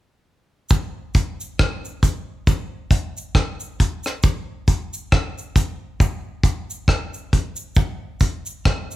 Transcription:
0, 0, Header, 1, 2, 480
1, 0, Start_track
1, 0, Tempo, 882872
1, 383, Time_signature, 4, 2, 24, 8
1, 4866, End_track
2, 0, Start_track
2, 0, Title_t, "Drums"
2, 378, Note_on_c, 9, 69, 76
2, 384, Note_on_c, 9, 36, 109
2, 432, Note_off_c, 9, 69, 0
2, 438, Note_off_c, 9, 36, 0
2, 622, Note_on_c, 9, 69, 44
2, 624, Note_on_c, 9, 42, 74
2, 625, Note_on_c, 9, 36, 93
2, 676, Note_off_c, 9, 69, 0
2, 678, Note_off_c, 9, 42, 0
2, 679, Note_off_c, 9, 36, 0
2, 764, Note_on_c, 9, 69, 64
2, 819, Note_off_c, 9, 69, 0
2, 866, Note_on_c, 9, 37, 113
2, 867, Note_on_c, 9, 36, 106
2, 921, Note_off_c, 9, 36, 0
2, 921, Note_off_c, 9, 37, 0
2, 1006, Note_on_c, 9, 69, 46
2, 1060, Note_off_c, 9, 69, 0
2, 1103, Note_on_c, 9, 36, 94
2, 1105, Note_on_c, 9, 69, 72
2, 1107, Note_on_c, 9, 42, 73
2, 1157, Note_off_c, 9, 36, 0
2, 1159, Note_off_c, 9, 69, 0
2, 1161, Note_off_c, 9, 42, 0
2, 1344, Note_on_c, 9, 36, 108
2, 1345, Note_on_c, 9, 69, 70
2, 1398, Note_off_c, 9, 36, 0
2, 1400, Note_off_c, 9, 69, 0
2, 1580, Note_on_c, 9, 36, 97
2, 1582, Note_on_c, 9, 69, 49
2, 1584, Note_on_c, 9, 42, 75
2, 1635, Note_off_c, 9, 36, 0
2, 1636, Note_off_c, 9, 69, 0
2, 1639, Note_off_c, 9, 42, 0
2, 1724, Note_on_c, 9, 69, 64
2, 1779, Note_off_c, 9, 69, 0
2, 1820, Note_on_c, 9, 36, 96
2, 1823, Note_on_c, 9, 37, 98
2, 1875, Note_off_c, 9, 36, 0
2, 1878, Note_off_c, 9, 37, 0
2, 1958, Note_on_c, 9, 69, 54
2, 2013, Note_off_c, 9, 69, 0
2, 2066, Note_on_c, 9, 36, 83
2, 2066, Note_on_c, 9, 42, 62
2, 2120, Note_off_c, 9, 36, 0
2, 2120, Note_off_c, 9, 42, 0
2, 2194, Note_on_c, 9, 69, 67
2, 2207, Note_on_c, 9, 37, 59
2, 2249, Note_off_c, 9, 69, 0
2, 2262, Note_off_c, 9, 37, 0
2, 2300, Note_on_c, 9, 69, 71
2, 2303, Note_on_c, 9, 36, 111
2, 2355, Note_off_c, 9, 69, 0
2, 2358, Note_off_c, 9, 36, 0
2, 2543, Note_on_c, 9, 36, 93
2, 2543, Note_on_c, 9, 42, 71
2, 2544, Note_on_c, 9, 69, 45
2, 2598, Note_off_c, 9, 36, 0
2, 2598, Note_off_c, 9, 42, 0
2, 2599, Note_off_c, 9, 69, 0
2, 2683, Note_on_c, 9, 69, 70
2, 2738, Note_off_c, 9, 69, 0
2, 2785, Note_on_c, 9, 37, 104
2, 2786, Note_on_c, 9, 36, 107
2, 2839, Note_off_c, 9, 37, 0
2, 2840, Note_off_c, 9, 36, 0
2, 2926, Note_on_c, 9, 69, 47
2, 2980, Note_off_c, 9, 69, 0
2, 3021, Note_on_c, 9, 36, 97
2, 3024, Note_on_c, 9, 69, 71
2, 3025, Note_on_c, 9, 42, 69
2, 3076, Note_off_c, 9, 36, 0
2, 3078, Note_off_c, 9, 69, 0
2, 3079, Note_off_c, 9, 42, 0
2, 3263, Note_on_c, 9, 36, 106
2, 3267, Note_on_c, 9, 69, 67
2, 3317, Note_off_c, 9, 36, 0
2, 3321, Note_off_c, 9, 69, 0
2, 3499, Note_on_c, 9, 36, 100
2, 3501, Note_on_c, 9, 42, 77
2, 3502, Note_on_c, 9, 69, 50
2, 3553, Note_off_c, 9, 36, 0
2, 3555, Note_off_c, 9, 42, 0
2, 3557, Note_off_c, 9, 69, 0
2, 3644, Note_on_c, 9, 69, 67
2, 3699, Note_off_c, 9, 69, 0
2, 3740, Note_on_c, 9, 36, 98
2, 3745, Note_on_c, 9, 37, 103
2, 3794, Note_off_c, 9, 36, 0
2, 3800, Note_off_c, 9, 37, 0
2, 3881, Note_on_c, 9, 69, 51
2, 3935, Note_off_c, 9, 69, 0
2, 3985, Note_on_c, 9, 36, 83
2, 3987, Note_on_c, 9, 42, 60
2, 4039, Note_off_c, 9, 36, 0
2, 4041, Note_off_c, 9, 42, 0
2, 4110, Note_on_c, 9, 69, 72
2, 4165, Note_off_c, 9, 69, 0
2, 4215, Note_on_c, 9, 69, 66
2, 4222, Note_on_c, 9, 36, 113
2, 4270, Note_off_c, 9, 69, 0
2, 4276, Note_off_c, 9, 36, 0
2, 4459, Note_on_c, 9, 69, 48
2, 4462, Note_on_c, 9, 36, 86
2, 4463, Note_on_c, 9, 42, 73
2, 4513, Note_off_c, 9, 69, 0
2, 4517, Note_off_c, 9, 36, 0
2, 4517, Note_off_c, 9, 42, 0
2, 4600, Note_on_c, 9, 69, 64
2, 4654, Note_off_c, 9, 69, 0
2, 4705, Note_on_c, 9, 36, 106
2, 4705, Note_on_c, 9, 37, 109
2, 4760, Note_off_c, 9, 36, 0
2, 4760, Note_off_c, 9, 37, 0
2, 4845, Note_on_c, 9, 69, 46
2, 4866, Note_off_c, 9, 69, 0
2, 4866, End_track
0, 0, End_of_file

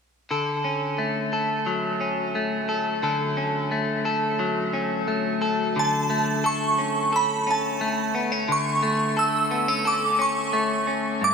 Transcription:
0, 0, Header, 1, 3, 480
1, 0, Start_track
1, 0, Key_signature, 2, "major"
1, 0, Tempo, 681818
1, 215, Time_signature, 4, 2, 24, 8
1, 7978, End_track
2, 0, Start_track
2, 0, Title_t, "Synth bell"
2, 0, Program_c, 0, 98
2, 4079, Note_on_c, 0, 81, 80
2, 4548, Note_on_c, 0, 85, 90
2, 4561, Note_off_c, 0, 81, 0
2, 5036, Note_off_c, 0, 85, 0
2, 5040, Note_on_c, 0, 83, 76
2, 5274, Note_off_c, 0, 83, 0
2, 5284, Note_on_c, 0, 81, 68
2, 5721, Note_off_c, 0, 81, 0
2, 5999, Note_on_c, 0, 85, 81
2, 6470, Note_on_c, 0, 88, 87
2, 6481, Note_off_c, 0, 85, 0
2, 6951, Note_on_c, 0, 86, 75
2, 6956, Note_off_c, 0, 88, 0
2, 7190, Note_off_c, 0, 86, 0
2, 7192, Note_on_c, 0, 85, 73
2, 7635, Note_off_c, 0, 85, 0
2, 7914, Note_on_c, 0, 86, 95
2, 7978, Note_off_c, 0, 86, 0
2, 7978, End_track
3, 0, Start_track
3, 0, Title_t, "Clean electric guitar"
3, 0, Program_c, 1, 27
3, 216, Note_on_c, 1, 50, 60
3, 219, Note_on_c, 1, 69, 54
3, 454, Note_on_c, 1, 61, 46
3, 693, Note_on_c, 1, 57, 51
3, 933, Note_off_c, 1, 69, 0
3, 935, Note_on_c, 1, 69, 51
3, 1171, Note_on_c, 1, 54, 53
3, 1410, Note_off_c, 1, 61, 0
3, 1413, Note_on_c, 1, 61, 46
3, 1653, Note_off_c, 1, 57, 0
3, 1656, Note_on_c, 1, 57, 48
3, 1889, Note_off_c, 1, 69, 0
3, 1892, Note_on_c, 1, 69, 50
3, 2129, Note_off_c, 1, 50, 0
3, 2132, Note_on_c, 1, 50, 67
3, 2134, Note_off_c, 1, 69, 0
3, 2136, Note_on_c, 1, 69, 50
3, 2370, Note_off_c, 1, 61, 0
3, 2373, Note_on_c, 1, 61, 51
3, 2612, Note_off_c, 1, 57, 0
3, 2615, Note_on_c, 1, 57, 56
3, 2850, Note_off_c, 1, 69, 0
3, 2853, Note_on_c, 1, 69, 56
3, 3089, Note_off_c, 1, 54, 0
3, 3092, Note_on_c, 1, 54, 60
3, 3329, Note_off_c, 1, 61, 0
3, 3332, Note_on_c, 1, 61, 49
3, 3571, Note_off_c, 1, 57, 0
3, 3574, Note_on_c, 1, 57, 54
3, 3810, Note_off_c, 1, 69, 0
3, 3813, Note_on_c, 1, 69, 57
3, 4053, Note_off_c, 1, 50, 0
3, 4056, Note_on_c, 1, 50, 69
3, 4291, Note_off_c, 1, 57, 0
3, 4293, Note_on_c, 1, 57, 51
3, 4532, Note_off_c, 1, 69, 0
3, 4534, Note_on_c, 1, 69, 61
3, 4773, Note_off_c, 1, 61, 0
3, 4776, Note_on_c, 1, 61, 44
3, 5013, Note_off_c, 1, 69, 0
3, 5016, Note_on_c, 1, 69, 53
3, 5250, Note_off_c, 1, 61, 0
3, 5259, Note_on_c, 1, 61, 49
3, 5495, Note_off_c, 1, 57, 0
3, 5498, Note_on_c, 1, 57, 54
3, 5556, Note_off_c, 1, 54, 0
3, 5732, Note_off_c, 1, 61, 0
3, 5735, Note_on_c, 1, 59, 51
3, 5856, Note_off_c, 1, 59, 0
3, 5856, Note_on_c, 1, 61, 42
3, 5970, Note_off_c, 1, 50, 0
3, 5972, Note_on_c, 1, 50, 67
3, 6211, Note_off_c, 1, 57, 0
3, 6214, Note_on_c, 1, 57, 52
3, 6452, Note_off_c, 1, 69, 0
3, 6455, Note_on_c, 1, 69, 62
3, 6691, Note_off_c, 1, 61, 0
3, 6694, Note_on_c, 1, 59, 53
3, 6816, Note_off_c, 1, 59, 0
3, 6816, Note_on_c, 1, 61, 48
3, 6933, Note_off_c, 1, 69, 0
3, 6936, Note_on_c, 1, 69, 57
3, 7164, Note_off_c, 1, 61, 0
3, 7173, Note_on_c, 1, 61, 51
3, 7411, Note_off_c, 1, 57, 0
3, 7413, Note_on_c, 1, 57, 57
3, 7646, Note_off_c, 1, 61, 0
3, 7654, Note_on_c, 1, 61, 48
3, 7895, Note_on_c, 1, 43, 72
3, 7942, Note_off_c, 1, 61, 0
3, 7978, Note_off_c, 1, 43, 0
3, 7978, Note_off_c, 1, 50, 0
3, 7978, Note_off_c, 1, 57, 0
3, 7978, Note_off_c, 1, 69, 0
3, 7978, End_track
0, 0, End_of_file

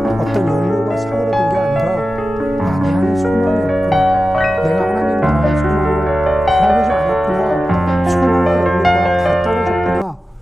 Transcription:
0, 0, Header, 1, 2, 480
1, 0, Start_track
1, 0, Tempo, 864553
1, 27, Time_signature, 6, 3, 24, 8
1, 2907, Tempo, 831025
1, 3867, Tempo, 791557
1, 5759, End_track
2, 0, Start_track
2, 0, Title_t, "Grand piano"
2, 0, Program_c, 0, 0
2, 0, Control_c, 0, 64, 127
2, 26, Note_on_c, 0, 45, 53
2, 37, Control_c, 0, 64, 0
2, 130, Control_c, 0, 64, 127
2, 147, Note_on_c, 0, 61, 44
2, 264, Note_on_c, 0, 68, 42
2, 335, Note_off_c, 0, 61, 0
2, 384, Note_on_c, 0, 69, 44
2, 452, Note_off_c, 0, 68, 0
2, 503, Note_on_c, 0, 76, 45
2, 572, Note_off_c, 0, 69, 0
2, 620, Note_on_c, 0, 73, 47
2, 691, Note_off_c, 0, 76, 0
2, 737, Note_on_c, 0, 80, 67
2, 811, Note_off_c, 0, 73, 0
2, 858, Note_on_c, 0, 73, 50
2, 930, Note_off_c, 0, 80, 0
2, 976, Note_on_c, 0, 76, 50
2, 1051, Note_off_c, 0, 73, 0
2, 1093, Note_on_c, 0, 69, 41
2, 1169, Note_off_c, 0, 76, 0
2, 1211, Note_on_c, 0, 68, 47
2, 1286, Note_off_c, 0, 69, 0
2, 1333, Note_on_c, 0, 61, 44
2, 1403, Note_off_c, 0, 68, 0
2, 1431, Note_off_c, 0, 45, 0
2, 1442, Note_on_c, 0, 42, 57
2, 1452, Note_off_c, 0, 61, 0
2, 1464, Control_c, 0, 64, 0
2, 1560, Note_on_c, 0, 61, 49
2, 1561, Control_c, 0, 64, 127
2, 1680, Note_on_c, 0, 66, 46
2, 1757, Note_off_c, 0, 61, 0
2, 1802, Note_on_c, 0, 70, 50
2, 1879, Note_off_c, 0, 66, 0
2, 1925, Note_on_c, 0, 75, 47
2, 2004, Note_off_c, 0, 70, 0
2, 2048, Note_on_c, 0, 73, 47
2, 2127, Note_off_c, 0, 75, 0
2, 2175, Note_on_c, 0, 78, 75
2, 2249, Note_off_c, 0, 73, 0
2, 2300, Note_on_c, 0, 73, 52
2, 2373, Note_off_c, 0, 78, 0
2, 2413, Note_on_c, 0, 75, 50
2, 2413, Note_on_c, 0, 85, 42
2, 2432, Note_on_c, 0, 90, 41
2, 2446, Note_on_c, 0, 94, 44
2, 2465, Note_on_c, 0, 99, 41
2, 2495, Note_off_c, 0, 73, 0
2, 2541, Note_on_c, 0, 70, 44
2, 2612, Note_off_c, 0, 75, 0
2, 2664, Note_on_c, 0, 66, 49
2, 2737, Note_off_c, 0, 70, 0
2, 2784, Note_on_c, 0, 61, 49
2, 2857, Note_off_c, 0, 66, 0
2, 2878, Note_off_c, 0, 42, 0
2, 2879, Note_off_c, 0, 85, 0
2, 2888, Note_off_c, 0, 90, 0
2, 2895, Note_off_c, 0, 94, 0
2, 2900, Note_on_c, 0, 38, 60
2, 2905, Note_off_c, 0, 61, 0
2, 2905, Note_off_c, 0, 99, 0
2, 2916, Control_c, 0, 64, 0
2, 3021, Note_on_c, 0, 62, 55
2, 3022, Control_c, 0, 64, 127
2, 3141, Note_on_c, 0, 66, 53
2, 3216, Note_off_c, 0, 62, 0
2, 3261, Note_on_c, 0, 69, 54
2, 3335, Note_off_c, 0, 66, 0
2, 3386, Note_on_c, 0, 73, 50
2, 3455, Note_off_c, 0, 69, 0
2, 3501, Note_on_c, 0, 74, 51
2, 3577, Note_off_c, 0, 73, 0
2, 3623, Note_on_c, 0, 78, 80
2, 3696, Note_off_c, 0, 74, 0
2, 3750, Note_on_c, 0, 74, 56
2, 3817, Note_off_c, 0, 78, 0
2, 3867, Note_on_c, 0, 73, 62
2, 3943, Note_off_c, 0, 74, 0
2, 3984, Note_on_c, 0, 69, 51
2, 4063, Note_off_c, 0, 73, 0
2, 4107, Note_on_c, 0, 66, 52
2, 4180, Note_off_c, 0, 69, 0
2, 4233, Note_on_c, 0, 62, 53
2, 4298, Note_off_c, 0, 66, 0
2, 4320, Note_off_c, 0, 38, 0
2, 4349, Note_off_c, 0, 62, 0
2, 4349, Note_on_c, 0, 41, 67
2, 4356, Control_c, 0, 64, 0
2, 4446, Control_c, 0, 64, 127
2, 4459, Note_on_c, 0, 60, 55
2, 4574, Note_on_c, 0, 65, 60
2, 4649, Note_off_c, 0, 60, 0
2, 4697, Note_on_c, 0, 69, 56
2, 4765, Note_off_c, 0, 65, 0
2, 4816, Note_on_c, 0, 74, 62
2, 4886, Note_off_c, 0, 69, 0
2, 4935, Note_on_c, 0, 72, 60
2, 5005, Note_off_c, 0, 74, 0
2, 5050, Note_on_c, 0, 77, 92
2, 5126, Note_off_c, 0, 72, 0
2, 5175, Note_on_c, 0, 72, 62
2, 5245, Note_off_c, 0, 77, 0
2, 5297, Note_on_c, 0, 74, 66
2, 5369, Note_off_c, 0, 72, 0
2, 5420, Note_on_c, 0, 69, 61
2, 5492, Note_off_c, 0, 74, 0
2, 5545, Note_on_c, 0, 65, 59
2, 5615, Note_off_c, 0, 69, 0
2, 5662, Note_on_c, 0, 60, 54
2, 5739, Note_off_c, 0, 65, 0
2, 5759, Note_off_c, 0, 41, 0
2, 5759, Note_off_c, 0, 60, 0
2, 5759, End_track
0, 0, End_of_file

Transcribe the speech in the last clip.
어떤 연료가 사그러든 게 아니라 아, 내 안에 소망이 없구나. 내가 하나님 나라의 소망을 바라보지 않았구나. 소망의 연료가 다 떨어졌구나.